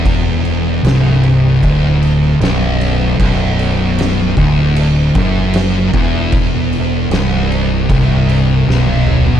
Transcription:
<<
  \new Staff \with { instrumentName = "Distorted electric guitar" } { \clef bass \time 4/4 \key b \minor \tempo 4 = 77 e,4 c,4 d,4 b,,4 | b,,4. d,4 fis,4 e,8~ | e,4 c,4 c,4 b,,4 | }
  \new Staff \with { instrumentName = "Fingered electric bass" } { \clef bass \time 4/4 \key b \minor e,,4 c,,4 d,,4 b,,,4 | b,,,4. d,,4 fis,,4 e,,8~ | e,,4 c,,4 c,,4 b,,,4 | }
  \new DrumStaff \with { instrumentName = "Drums" } \drummode { \time 4/4 <cymc bd>8 cymc8 <cymc sn>8 cymc8 <cymc bd>8 cymc8 <cymc sn>8 cymc8 | <cymc bd>8 cymc8 <cymc sn>8 <cymc bd>8 cymc8 <cymc bd>8 <cymc sn>8 <cymc bd>8 | <cymc bd>8 cymc8 <cymc sn>8 cymc8 <cymc bd>8 cymc8 sn16 tommh16 toml16 tomfh16 | }
>>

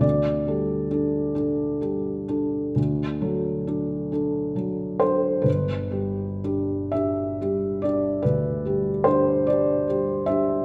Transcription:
\new Staff \with { instrumentName = "Felt piano" } { \time 12/8 \key g \major \tempo 4. = 45 << { d''1~ d''4. c''8 | b'4. e''4 d''8 b'4 c''8 d''4 e''8 | } \\ { d,8 <g a'>8 <d' a'>8 <d' a'>8 <g a'>8 <d' a'>8 d,8 <fis a'>8 <d' a'>8 <d' a'>8 <fis a'>8 <d' a'>8 | g,,8 <g g'>8 <d' g'>8 <d' g'>8 <g g'>8 <d' g'>8 d,8 <g g'>8 <d' g'>8 <d' g'>8 <g g'>8 <d' g'>8 | } >> }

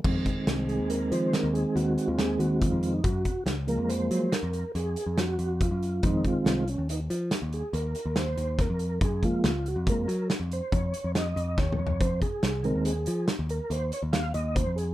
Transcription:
<<
  \new Staff \with { instrumentName = "Tonewheel organ" } { \time 7/4 \key f \phrygian \tempo 4 = 140 r4. aes'8 bes'8 c''8 bes'8 aes'8 ges'8. f'16 aes'8 ges'8 f'8. ees'16 | ges'4 r8 bes'8 c''4 bes'4 aes'4 ges'4 f'4 | ees'8 f'4 des'8 ees'8 r4 aes'8 bes'4 c''4 bes'4 | aes'8 f'4 ges'8 bes'4 r8 c''8 des''4 ees''4 des''4 |
c''8 aes'4 bes'8 aes'4 r8 bes'8 c''8 des''8 f''8 ees''8 c''8 aes'8 | }
  \new Staff \with { instrumentName = "Tonewheel organ" } { \clef bass \time 7/4 \key f \phrygian <ees aes c'>1.~ <ees aes c'>4 | r4. <f aes bes>4. r1 | <ees aes c'>4. r1 r4. | r8 <f aes bes>8 r4 <f aes bes>8 r1 r8 |
r4. <ees aes c'>8 r1 r4 | }
  \new Staff \with { instrumentName = "Picked electric bass" } { \clef bass \time 7/4 \key f \phrygian f,8 r8 c,8. ees,8. f8 r16 ees,8 r16 ees,8 r16 ees,8. ees,8. f,8. | ges,8 r8 des,8. f,8. ges8 r16 f,8 r16 f,8 r16 f,8. f,8. ges,8. | f,8 r8 c,8. ees,8. f8 r16 ees,8 r16 ees,8 r16 ees,8. ees,8. f,8. | ges,8 r8 des,8. f,8. ges8 r16 f,8 r16 f,8 r16 f,8. f,8 ees,8 f,8 |
f,8 r8 c,8. ees,8. f8 r16 ees,8 r16 ees,8 r16 ees,8. ees,8. f,8. | }
  \new DrumStaff \with { instrumentName = "Drums" } \drummode { \time 7/4 <cymc bd>8 <hh bd>8 <hh sn>8 hh8 hh8 hh8 <hh sn>8 hh8 hh8 hh8 <hh sn>8 hh8 <hh bd>8 hh8 | <hh bd>8 <hh bd>8 <hh sn>8 hh8 hh8 hh8 <hh sn>8 hh8 hh8 hh8 <hh sn>8 hh8 <hh bd>8 hh8 | <hh bd>8 <hh bd>8 <hh sn>8 hh8 hh8 hh8 <hh sn>8 hh8 hh8 hh8 <hh sn>8 hh8 <hh bd sn>8 hh8 | <hh bd>8 <hh bd>8 <hh sn>8 hh8 <hh bd>8 hh8 <hh sn>8 hh8 <hh bd>8 hh8 <hh sn>8 hh8 \tuplet 3/2 { <bd sn>8 toml8 tomfh8 } |
<hh bd>8 <hh bd>8 <hh sn>8 hh8 hh8 hh8 <hh sn>8 hh8 hh8 hh8 <hh sn>8 hh8 <hh bd>8 hh8 | }
>>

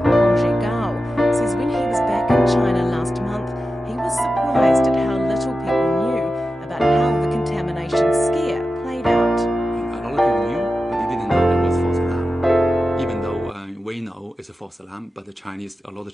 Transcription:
<<
  \new Staff \with { instrumentName = "Grand piano" } { \time 6/8 \key d \minor \tempo 4. = 53 << { r2 r16 <c'' f''>16 <e'' a''>16 <f'' bes''>16~ | <f'' bes''>16 r2 <e'' a''>16 <f'' b''>16 <d'' g''>16~ | <d'' g''>16 r2 r8. | r2. |
r2 d''8 a''8 | r2. | } \\ { <d' f' bes' c'' d''>4 r8 <d' f' bes' d''>4 r8 | <f' g' b' d''>4 r2 | <e' g' c'' ees'' e''>4 r8 <e' g' c'' e''>4 r8 | <f' a' d'' f''>4 r8 <f' a' d'' e''>4 r8 |
<f' bes' d'' f''>4 r8 <f' bes' d'' g''>4 r8 | <f' g' a' c'' f''>4 r8 <f' aes' a' c'' e''>4 r8 | } >> }
  \new Staff \with { instrumentName = "Grand piano" } { \clef bass \time 6/8 \key d \minor <bes,, bes,>2. | <b,, b,>2. | <c, c>2. | <d, d>2. |
<bes,, bes,>2. | <f,, f,>2. | }
>>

